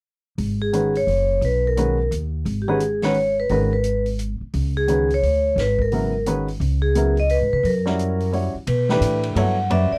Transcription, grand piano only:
0.73 D#3 G#3 C#4 F#4 B4
1.77 D#3 G#3 C#4 F#4 B4
2.68 D#3 G#3 C#4 F#4 B4
3.03 D#3 G#3 C#4 F#4 B4
3.50 D#3 G#3 C#4 F#4 B4
4.88 D#3 G#3 C#4 F#4 B4
5.92 C#3 F#3 B3 E4 A#4
6.27 D#3 G#3 C#4 F#4 B4
6.95 C#3 F#3 B3 E4 A#4
7.86 G3 C#4 E4 F#4 A#4
8.33 G3 C#4 E4 F#4 C#5
8.89 E3 A3 D4 G4 B4
9.36 F#3 B3 E4 A4 C#5
9.70 G3 C#4 F#4 B4 D5

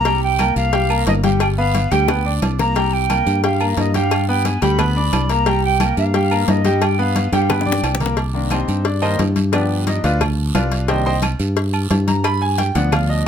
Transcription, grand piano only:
0.06 G3 G4 G5
0.40 A#3 A#4 A#5
0.73 G3 G4 G5
0.90 A#3 A#4 A#5
1.24 G3 G4 G5
1.58 B3 B4 B5
1.92 G3 G4 G5
2.09 B3 B4 B5
2.26 D4 D5 D6
2.59 A#3 A#4 A#5
2.76 G3 G4 G5
3.10 A#3 A#4 A#5
3.44 G3 G4 G5
3.61 A#3 A#4 A#5
3.95 G3 G4 G5
4.29 B3 B4 B5
4.62 G3 G4 G5
4.79 B3 B4 B5
4.96 D4 D5 D6
5.30 A#3 A#4 A#5
5.46 G3 G4 G5
5.80 A#3 A#4 A#5
6.15 G3 G4 G5
6.31 A#3 A#4 A#5
6.65 G3 G4 G5
6.99 B3 B4 B5
7.33 G3 G4 G5
7.50 B3 B4 B5
7.66 D4 D5 D6
8.00 A#3 A#4 A#5
8.34 D#3 A#3 D4
8.52 C4 D#4 G4 C5
8.85 D4 D5
9.02 D#3 A#3 D4 D#4 A#4 C5 D#5
9.52 F3 B3 D4 G4 B4 D5
9.87 D#4 D#5
10.04 F4 B4 D5 F5
10.55 F4 B4 D5 F5
10.88 D#3 A#3 D4 G4 C5 D#5 G5
11.06 C5 D#5 G5 C6
12.08 A#5
12.25 B5
12.42 G#5
12.58 G5
12.75 F3 B3 D4 F#5
12.93 F5
13.09 D#5

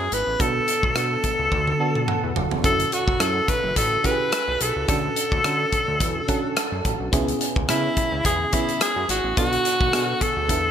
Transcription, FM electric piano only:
Already playing: B3 C#4 E4 G#4
0.39 B3 D4 F#4 A4
0.95 B3 D4 F#4 A4
1.80 B3 D4 F#4 A4 A5
2.08 F#5
2.63 C#4 E4 F#4 A4
3.19 C#4 E4 F#4 A4
4.04 C#4 E4 F#4 G4
4.11 G#4
4.88 C#4 D4 F#4 A4
5.44 C#4 D4 F#4 A4
6.28 C#4 D4 F#4 A4 F#5
6.57 A5
7.12 B3 C#4 E4 G#4
7.68 B3 C#4 E4 G#4
8.52 B3 C#4 E4 G#4
9.37 B3 D4 F#4 A4
9.92 B3 D4 F#4 G#4
10.48 B3 D4 E4 A4

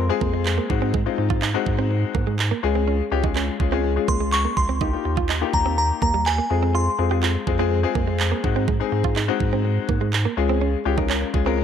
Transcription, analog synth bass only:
Already playing: F2
0.21 F2
0.70 G#2
1.18 G#2
1.66 G#2
2.15 G#2
2.63 C#2
3.12 C#2
3.60 C#2
4.08 C#2
4.57 C#2
5.05 D#2
5.53 D#2
6.02 D#2
6.50 F2
6.99 F2
7.47 F2
7.95 F2
8.44 G#2
8.92 G#2
9.40 G#2
9.89 G#2
10.37 C#2
10.86 C#2
11.34 C#2

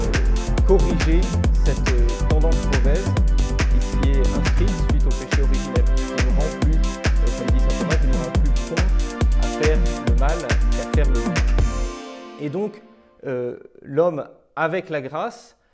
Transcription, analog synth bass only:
0.04 F1
0.26 F1
0.47 F1
0.79 F1
0.90 F1
1.12 F1
1.33 F2
1.66 G1
1.76 G1
1.98 G1
2.20 G1
2.52 G1
2.63 G1
2.84 G1
3.06 G2
3.38 G1
3.49 G1
3.71 G1
3.92 G1
4.25 G1
4.35 G1
4.57 G2
4.79 G1
11.58 F1

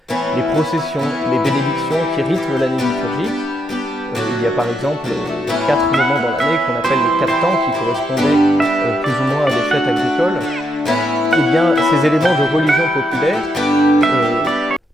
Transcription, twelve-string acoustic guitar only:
0.08 A2 E3 B3 C#4 E4
0.54 E3 B3 C#4 E4
0.77 B3 C#4 E4
0.99 E3 B3 C#4 E4
1.45 C3 E3 G3 E4 G4
1.90 E3 G3 E4 G4
2.34 E3 G3 E4 G4
2.57 G3 E4 G4
2.78 G2 D3 G3 B3 D4 G4
3.24 G3 B3 D4 G4
3.69 G3 B3 D4 G4
4.15 D3 F#3 A3 D4 F#4
4.60 F#3 A3 D4 F#4
4.81 A3 D4 F#4
5.04 F#3 A3 D4 F#4
5.26 A3 D4 F#4
5.47 A2 E3 B3 C#4 E4
5.93 E3 B3 C#4 E4
6.16 B3 C#4 E4
6.39 E3 B3 C#4 E4
6.84 C3 E3 G3 E4 G4
7.27 E3 G3 E4 G4
7.50 G3 E4 G4
7.72 E3 G3 E4 G4
7.94 G3 E4 G4
8.17 G2 D3 G3 B3 D4 G4
8.62 G3 B3 D4 G4
9.06 G3 B3 D4 G4
9.27 G3 B3 D4 G4
9.49 D3 A3 D4 F#4
9.96 D3 A3 D4 F#4
10.41 D3 A3 D4 F#4
10.85 A2 E3 B3 C#4 E4
11.31 E3 B3 C#4 E4
11.75 E3 B3 C#4 E4
12.00 B3 C#4 E4
12.21 C3 E3 G3 E4 G4
12.67 E3 G3 E4 G4
13.11 E3 G3 E4 G4
13.33 G3 E4 G4
13.55 G2 D3 G3 B3 D4 G4
14.01 G3 B3 D4 G4
14.22 G3 B3 D4 G4
14.45 G3 B3 D4
14.49 G4

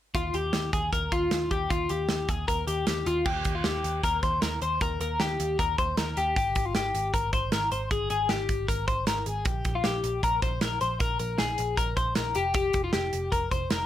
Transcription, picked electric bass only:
0.15 D#2
0.34 D#2
0.54 D#2
0.73 D#2
0.93 D#2
1.12 D#2
1.32 D#2
1.51 D#2
1.71 D#2
1.90 D#2
2.09 D#2
2.29 D#2
2.48 D#2
2.67 D#2
2.87 D#2
3.06 D#2
3.26 D#2
3.46 D#2
3.65 D#2
3.84 D#2
4.04 D#2
4.23 D#2
4.42 D#2
4.62 D#2
4.81 D#2
5.00 D#2
5.20 D#2
5.40 D#2
5.59 D#2
5.78 D#2
5.98 D#2
6.17 D#2
6.36 G#1
6.56 G#1
6.75 G#1
6.94 G#1
7.14 G#1
7.33 G#1
7.53 G#1
7.72 G#1
7.91 G#1
8.10 G#1
8.30 G#1
8.49 G#1
8.69 G#1
8.88 G#1
9.07 G#1
9.26 G#1
9.46 A#1
9.65 A#1
9.85 A#1
10.04 A#1
10.23 A#1
10.43 A#1
10.62 A#1
10.81 A#1
11.01 A#1
11.20 A#1
11.39 A#1
11.59 A#1
11.78 A#1
11.97 A#1
12.17 A#1
12.36 F1
12.74 F1
12.94 F1
13.13 F1
13.32 F1
13.52 F1
13.71 F1

